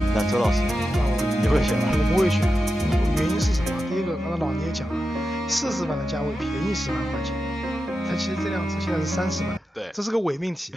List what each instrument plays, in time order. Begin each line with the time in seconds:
Already playing: double bass section F2, cello G#3, grand piano D#4, string section D#4 C5 F5 G#5
0.07 shaker
0.19 double bass section G2, shaker
0.32 shaker
0.44 cello G#3, grand piano F4, kick, shaker
0.57 shaker
0.69 double bass section F1, cello A#3, shaker
0.82 shaker
0.87 cello A#3
0.94 double bass section A#2, cello G#3, grand piano F4, kick, shaker
1.07 shaker
1.19 grand piano D#4, shaker
1.31 shaker
1.43 kick, shaker
1.56 shaker
1.68 grand piano C4, shaker
1.80 shaker
1.93 grand piano D#4, string section D#5, kick, shaker
2.05 shaker
2.18 double bass section G2, shaker
2.30 shaker
2.42 grand piano F4, kick, shaker
2.55 shaker
2.67 shaker
2.80 double bass section D#2, shaker
2.92 grand piano F4, kick, shaker
3.05 shaker
3.17 double bass section F2, grand piano D#4, shaker
3.29 shaker
3.41 cello F3, kick, shaker
3.54 shaker
3.66 grand piano C4, shaker
3.79 shaker
3.91 double bass section D#2, cello G3, grand piano C#4, string section C#4 A#4 D#5 G5
4.16 cello G3
4.41 cello G3, grand piano D#4
4.66 cello G#3
4.90 cello A#3, grand piano D#4
5.15 grand piano C#4
5.65 grand piano C4
5.83 cello A#3
5.90 double bass section C#2, cello G#3, string section C#4 C5 F5 G#5, grand piano C#4
6.39 cello C#4, grand piano D#4
6.88 cello C4, grand piano D#4
7.13 cello A#3, grand piano C#4
7.63 grand piano C4
7.87 double bass section F2, cello G#3, grand piano C4, string section D#4
8.38 cello G3, grand piano D#4
8.87 cello F3, grand piano D#4
9.12 cello G3, grand piano C#4
9.37 cello G#3